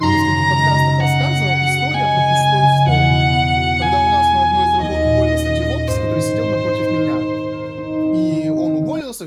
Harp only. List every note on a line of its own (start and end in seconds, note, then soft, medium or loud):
0.00 2.91 F#2 medium
0.00 0.50 G#3 soft
0.27 2.14 C#3 soft
0.52 1.91 G#3 soft
0.76 1.66 F#4 soft
0.99 1.43 G#4 soft
1.21 2.91 C#5 soft
1.44 3.80 G#4 soft
1.67 3.55 F#4 soft
1.92 2.38 G#3 soft
2.15 2.61 C#3 soft
2.40 4.86 G#3 soft
2.62 2.90 C#3 soft
2.86 4.85 E2 medium
3.09 4.85 B2 soft
3.32 4.85 B3 soft
3.56 4.54 F#4 soft
3.81 4.30 G#4 soft
4.06 4.86 E5 soft
4.31 4.86 G#4 soft
4.55 4.85 F#4 soft
4.80 5.92 D#2 soft
5.05 5.91 A#2 soft
5.33 5.92 C#4 soft
5.60 5.93 F4 soft
5.89 9.01 G#2 soft
6.15 8.29 D#3 soft
6.43 8.03 C4 soft
6.69 7.77 D#4 soft
6.96 7.51 A#4 soft
7.24 9.01 C5 soft
7.52 9.01 A#4 soft
7.78 9.01 D#4 soft
8.04 8.55 C4 soft
8.30 8.81 D#3 soft
8.56 9.01 C4 soft
8.82 9.01 D#3 soft